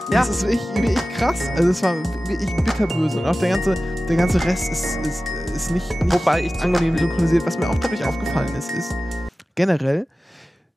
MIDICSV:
0, 0, Header, 1, 7, 480
1, 0, Start_track
1, 0, Key_signature, -5, "minor"
1, 0, Tempo, 428571
1, 132, Time_signature, 4, 2, 24, 8
1, 10401, End_track
2, 0, Start_track
2, 0, Title_t, "Synth bell"
2, 0, Program_c, 0, 98
2, 131, Note_on_c, 0, 94, 95
2, 809, Note_off_c, 0, 94, 0
2, 852, Note_on_c, 0, 97, 81
2, 1051, Note_off_c, 0, 97, 0
2, 1092, Note_on_c, 0, 94, 77
2, 1291, Note_off_c, 0, 94, 0
2, 1333, Note_on_c, 0, 97, 84
2, 1532, Note_off_c, 0, 97, 0
2, 1571, Note_on_c, 0, 94, 83
2, 1771, Note_off_c, 0, 94, 0
2, 2055, Note_on_c, 0, 94, 99
2, 2731, Note_off_c, 0, 94, 0
2, 2774, Note_on_c, 0, 97, 77
2, 3224, Note_off_c, 0, 97, 0
2, 3252, Note_on_c, 0, 101, 88
2, 3929, Note_off_c, 0, 101, 0
2, 3974, Note_on_c, 0, 94, 110
2, 4650, Note_off_c, 0, 94, 0
2, 4694, Note_on_c, 0, 97, 82
2, 4893, Note_off_c, 0, 97, 0
2, 4933, Note_on_c, 0, 96, 77
2, 5132, Note_off_c, 0, 96, 0
2, 5174, Note_on_c, 0, 97, 80
2, 5373, Note_off_c, 0, 97, 0
2, 5415, Note_on_c, 0, 94, 85
2, 5613, Note_off_c, 0, 94, 0
2, 5894, Note_on_c, 0, 94, 105
2, 6570, Note_off_c, 0, 94, 0
2, 6618, Note_on_c, 0, 97, 79
2, 7066, Note_off_c, 0, 97, 0
2, 7097, Note_on_c, 0, 99, 92
2, 7772, Note_off_c, 0, 99, 0
2, 7814, Note_on_c, 0, 94, 96
2, 8490, Note_off_c, 0, 94, 0
2, 8534, Note_on_c, 0, 97, 78
2, 8732, Note_off_c, 0, 97, 0
2, 8772, Note_on_c, 0, 94, 76
2, 8971, Note_off_c, 0, 94, 0
2, 9013, Note_on_c, 0, 97, 80
2, 9212, Note_off_c, 0, 97, 0
2, 9252, Note_on_c, 0, 94, 85
2, 9451, Note_off_c, 0, 94, 0
2, 9734, Note_on_c, 0, 94, 98
2, 10401, Note_off_c, 0, 94, 0
2, 10401, End_track
3, 0, Start_track
3, 0, Title_t, "Grand piano"
3, 0, Program_c, 1, 0
3, 88, Note_on_c, 1, 49, 64
3, 112, Note_on_c, 1, 58, 60
3, 136, Note_on_c, 1, 65, 68
3, 160, Note_on_c, 1, 70, 76
3, 368, Control_c, 1, 64, 127
3, 3425, Note_off_c, 1, 49, 0
3, 3437, Note_off_c, 1, 58, 0
3, 3449, Note_off_c, 1, 65, 0
3, 3461, Note_off_c, 1, 70, 0
3, 3477, Note_on_c, 1, 49, 53
3, 3489, Note_on_c, 1, 58, 48
3, 3501, Note_on_c, 1, 65, 50
3, 3513, Note_on_c, 1, 70, 57
3, 3929, Note_on_c, 1, 51, 67
3, 3937, Note_off_c, 1, 58, 0
3, 3953, Note_on_c, 1, 58, 56
3, 3965, Note_off_c, 1, 49, 0
3, 3976, Note_off_c, 1, 65, 0
3, 3977, Note_on_c, 1, 66, 60
3, 3982, Note_off_c, 1, 70, 0
3, 3987, Control_c, 1, 64, 0
3, 4002, Note_on_c, 1, 70, 80
3, 4157, Control_c, 1, 64, 127
3, 7746, Note_off_c, 1, 51, 0
3, 7758, Note_off_c, 1, 58, 0
3, 7769, Note_on_c, 1, 49, 64
3, 7770, Note_off_c, 1, 66, 0
3, 7782, Note_off_c, 1, 70, 0
3, 7794, Note_on_c, 1, 58, 61
3, 7817, Note_on_c, 1, 65, 67
3, 7824, Control_c, 1, 64, 0
3, 7842, Note_on_c, 1, 70, 80
3, 8008, Control_c, 1, 64, 127
3, 10401, Note_off_c, 1, 49, 0
3, 10401, Note_off_c, 1, 58, 0
3, 10401, Note_off_c, 1, 65, 0
3, 10401, Note_off_c, 1, 70, 0
3, 10401, End_track
4, 0, Start_track
4, 0, Title_t, "Accordion"
4, 0, Program_c, 2, 21
4, 131, Note_on_c, 2, 53, 77
4, 132, Note_on_c, 2, 49, 80
4, 132, Note_on_c, 2, 58, 74
4, 132, Note_on_c, 2, 65, 90
4, 3933, Note_off_c, 2, 53, 0
4, 3934, Note_off_c, 2, 49, 0
4, 3934, Note_off_c, 2, 65, 0
4, 3973, Note_on_c, 2, 51, 83
4, 3973, Note_on_c, 2, 54, 77
4, 3974, Note_on_c, 2, 66, 94
4, 7774, Note_off_c, 2, 51, 0
4, 7774, Note_off_c, 2, 54, 0
4, 7775, Note_off_c, 2, 66, 0
4, 7813, Note_on_c, 2, 49, 80
4, 7813, Note_on_c, 2, 53, 75
4, 7813, Note_on_c, 2, 65, 91
4, 10401, Note_off_c, 2, 49, 0
4, 10401, Note_off_c, 2, 53, 0
4, 10401, Note_off_c, 2, 58, 0
4, 10401, Note_off_c, 2, 65, 0
4, 10401, End_track
5, 0, Start_track
5, 0, Title_t, "Analog polysynth"
5, 0, Program_c, 3, 90
5, 852, Note_on_c, 3, 46, 83
5, 852, Note_on_c, 3, 49, 95
5, 853, Note_on_c, 3, 41, 82
5, 954, Note_off_c, 3, 41, 0
5, 954, Note_off_c, 3, 46, 0
5, 954, Note_off_c, 3, 49, 0
5, 1572, Note_on_c, 3, 41, 100
5, 1572, Note_on_c, 3, 46, 99
5, 1572, Note_on_c, 3, 49, 117
5, 1776, Note_off_c, 3, 41, 0
5, 1776, Note_off_c, 3, 46, 0
5, 1776, Note_off_c, 3, 49, 0
5, 4692, Note_on_c, 3, 42, 85
5, 4692, Note_on_c, 3, 46, 86
5, 4692, Note_on_c, 3, 51, 97
5, 4794, Note_off_c, 3, 42, 0
5, 4794, Note_off_c, 3, 46, 0
5, 4794, Note_off_c, 3, 51, 0
5, 5413, Note_on_c, 3, 42, 104
5, 5413, Note_on_c, 3, 46, 96
5, 5413, Note_on_c, 3, 51, 104
5, 5617, Note_off_c, 3, 42, 0
5, 5617, Note_off_c, 3, 46, 0
5, 5617, Note_off_c, 3, 51, 0
5, 8533, Note_on_c, 3, 41, 81
5, 8533, Note_on_c, 3, 46, 84
5, 8533, Note_on_c, 3, 49, 93
5, 8635, Note_off_c, 3, 41, 0
5, 8635, Note_off_c, 3, 46, 0
5, 8635, Note_off_c, 3, 49, 0
5, 9253, Note_on_c, 3, 41, 101
5, 9253, Note_on_c, 3, 46, 102
5, 9253, Note_on_c, 3, 49, 111
5, 9457, Note_off_c, 3, 41, 0
5, 9457, Note_off_c, 3, 46, 0
5, 9457, Note_off_c, 3, 49, 0
5, 10401, End_track
6, 0, Start_track
6, 0, Title_t, "808-style bass"
6, 0, Program_c, 4, 38
6, 132, Note_on_c, 4, 34, 115
6, 363, Note_off_c, 4, 34, 0
6, 372, Note_on_c, 4, 34, 98
6, 602, Note_off_c, 4, 34, 0
6, 851, Note_on_c, 4, 34, 107
6, 1082, Note_off_c, 4, 34, 0
6, 1332, Note_on_c, 4, 34, 101
6, 1908, Note_off_c, 4, 34, 0
6, 2292, Note_on_c, 4, 34, 100
6, 2753, Note_off_c, 4, 34, 0
6, 2773, Note_on_c, 4, 34, 105
6, 3233, Note_off_c, 4, 34, 0
6, 3253, Note_on_c, 4, 46, 106
6, 3612, Note_on_c, 4, 37, 101
6, 3629, Note_off_c, 4, 46, 0
6, 3792, Note_on_c, 4, 46, 101
6, 3809, Note_off_c, 4, 37, 0
6, 3963, Note_off_c, 4, 46, 0
6, 3972, Note_on_c, 4, 27, 112
6, 4203, Note_off_c, 4, 27, 0
6, 4212, Note_on_c, 4, 27, 100
6, 4673, Note_off_c, 4, 27, 0
6, 4692, Note_on_c, 4, 27, 109
6, 5153, Note_off_c, 4, 27, 0
6, 5173, Note_on_c, 4, 27, 101
6, 6094, Note_off_c, 4, 27, 0
6, 6132, Note_on_c, 4, 27, 99
6, 6593, Note_off_c, 4, 27, 0
6, 6612, Note_on_c, 4, 27, 107
6, 6843, Note_off_c, 4, 27, 0
6, 7093, Note_on_c, 4, 34, 100
6, 7323, Note_off_c, 4, 34, 0
6, 7333, Note_on_c, 4, 27, 109
6, 7794, Note_off_c, 4, 27, 0
6, 7814, Note_on_c, 4, 34, 109
6, 8044, Note_off_c, 4, 34, 0
6, 8053, Note_on_c, 4, 34, 99
6, 8283, Note_off_c, 4, 34, 0
6, 8534, Note_on_c, 4, 34, 107
6, 8763, Note_off_c, 4, 34, 0
6, 9014, Note_on_c, 4, 34, 106
6, 9589, Note_off_c, 4, 34, 0
6, 9973, Note_on_c, 4, 34, 101
6, 10401, Note_off_c, 4, 34, 0
6, 10401, End_track
7, 0, Start_track
7, 0, Title_t, "Drums"
7, 12, Note_on_c, 9, 42, 62
7, 72, Note_off_c, 9, 42, 0
7, 72, Note_on_c, 9, 42, 60
7, 130, Note_off_c, 9, 42, 0
7, 130, Note_on_c, 9, 42, 82
7, 242, Note_off_c, 9, 42, 0
7, 371, Note_on_c, 9, 42, 93
7, 483, Note_off_c, 9, 42, 0
7, 607, Note_on_c, 9, 42, 72
7, 719, Note_off_c, 9, 42, 0
7, 852, Note_on_c, 9, 37, 64
7, 852, Note_on_c, 9, 42, 58
7, 964, Note_off_c, 9, 37, 0
7, 964, Note_off_c, 9, 42, 0
7, 972, Note_on_c, 9, 36, 95
7, 972, Note_on_c, 9, 42, 60
7, 1084, Note_off_c, 9, 36, 0
7, 1084, Note_off_c, 9, 42, 0
7, 1092, Note_on_c, 9, 39, 124
7, 1095, Note_on_c, 9, 42, 86
7, 1204, Note_off_c, 9, 39, 0
7, 1207, Note_off_c, 9, 42, 0
7, 1325, Note_on_c, 9, 42, 80
7, 1437, Note_off_c, 9, 42, 0
7, 1568, Note_on_c, 9, 42, 74
7, 1680, Note_off_c, 9, 42, 0
7, 1812, Note_on_c, 9, 42, 81
7, 1924, Note_off_c, 9, 42, 0
7, 2051, Note_on_c, 9, 42, 81
7, 2163, Note_off_c, 9, 42, 0
7, 2292, Note_on_c, 9, 42, 95
7, 2404, Note_off_c, 9, 42, 0
7, 2527, Note_on_c, 9, 42, 74
7, 2639, Note_off_c, 9, 42, 0
7, 2772, Note_on_c, 9, 42, 60
7, 2884, Note_off_c, 9, 42, 0
7, 2892, Note_on_c, 9, 36, 92
7, 2892, Note_on_c, 9, 42, 58
7, 3004, Note_off_c, 9, 36, 0
7, 3004, Note_off_c, 9, 42, 0
7, 3012, Note_on_c, 9, 39, 122
7, 3016, Note_on_c, 9, 42, 86
7, 3124, Note_off_c, 9, 39, 0
7, 3128, Note_off_c, 9, 42, 0
7, 3245, Note_on_c, 9, 42, 82
7, 3357, Note_off_c, 9, 42, 0
7, 3488, Note_on_c, 9, 42, 77
7, 3600, Note_off_c, 9, 42, 0
7, 3732, Note_on_c, 9, 46, 83
7, 3844, Note_off_c, 9, 46, 0
7, 3971, Note_on_c, 9, 42, 85
7, 4083, Note_off_c, 9, 42, 0
7, 4212, Note_on_c, 9, 42, 94
7, 4324, Note_off_c, 9, 42, 0
7, 4446, Note_on_c, 9, 42, 72
7, 4558, Note_off_c, 9, 42, 0
7, 4692, Note_on_c, 9, 37, 65
7, 4692, Note_on_c, 9, 42, 58
7, 4804, Note_off_c, 9, 37, 0
7, 4804, Note_off_c, 9, 42, 0
7, 4812, Note_on_c, 9, 36, 96
7, 4812, Note_on_c, 9, 42, 60
7, 4924, Note_off_c, 9, 36, 0
7, 4924, Note_off_c, 9, 42, 0
7, 4932, Note_on_c, 9, 39, 126
7, 4936, Note_on_c, 9, 42, 86
7, 5044, Note_off_c, 9, 39, 0
7, 5048, Note_off_c, 9, 42, 0
7, 5165, Note_on_c, 9, 42, 85
7, 5277, Note_off_c, 9, 42, 0
7, 5408, Note_on_c, 9, 42, 80
7, 5520, Note_off_c, 9, 42, 0
7, 5653, Note_on_c, 9, 42, 85
7, 5765, Note_off_c, 9, 42, 0
7, 5891, Note_on_c, 9, 42, 82
7, 6003, Note_off_c, 9, 42, 0
7, 6131, Note_on_c, 9, 42, 94
7, 6243, Note_off_c, 9, 42, 0
7, 6367, Note_on_c, 9, 42, 74
7, 6479, Note_off_c, 9, 42, 0
7, 6612, Note_on_c, 9, 37, 65
7, 6615, Note_on_c, 9, 42, 69
7, 6724, Note_off_c, 9, 37, 0
7, 6727, Note_off_c, 9, 42, 0
7, 6732, Note_on_c, 9, 36, 92
7, 6844, Note_off_c, 9, 36, 0
7, 6853, Note_on_c, 9, 39, 122
7, 6856, Note_on_c, 9, 42, 86
7, 6965, Note_off_c, 9, 39, 0
7, 6968, Note_off_c, 9, 42, 0
7, 7087, Note_on_c, 9, 42, 82
7, 7199, Note_off_c, 9, 42, 0
7, 7329, Note_on_c, 9, 42, 78
7, 7441, Note_off_c, 9, 42, 0
7, 7573, Note_on_c, 9, 39, 104
7, 7574, Note_on_c, 9, 42, 84
7, 7685, Note_off_c, 9, 39, 0
7, 7686, Note_off_c, 9, 42, 0
7, 7812, Note_on_c, 9, 42, 84
7, 7924, Note_off_c, 9, 42, 0
7, 8053, Note_on_c, 9, 42, 94
7, 8165, Note_off_c, 9, 42, 0
7, 8289, Note_on_c, 9, 42, 74
7, 8401, Note_off_c, 9, 42, 0
7, 8533, Note_on_c, 9, 37, 67
7, 8533, Note_on_c, 9, 42, 59
7, 8645, Note_off_c, 9, 37, 0
7, 8645, Note_off_c, 9, 42, 0
7, 8653, Note_on_c, 9, 36, 90
7, 8653, Note_on_c, 9, 42, 59
7, 8765, Note_off_c, 9, 36, 0
7, 8765, Note_off_c, 9, 42, 0
7, 8773, Note_on_c, 9, 39, 124
7, 8777, Note_on_c, 9, 42, 86
7, 8885, Note_off_c, 9, 39, 0
7, 8889, Note_off_c, 9, 42, 0
7, 9007, Note_on_c, 9, 42, 81
7, 9119, Note_off_c, 9, 42, 0
7, 9249, Note_on_c, 9, 42, 79
7, 9361, Note_off_c, 9, 42, 0
7, 9494, Note_on_c, 9, 42, 82
7, 9606, Note_off_c, 9, 42, 0
7, 9732, Note_on_c, 9, 42, 82
7, 9844, Note_off_c, 9, 42, 0
7, 9972, Note_on_c, 9, 42, 92
7, 10084, Note_off_c, 9, 42, 0
7, 10207, Note_on_c, 9, 42, 74
7, 10319, Note_off_c, 9, 42, 0
7, 10401, End_track
0, 0, End_of_file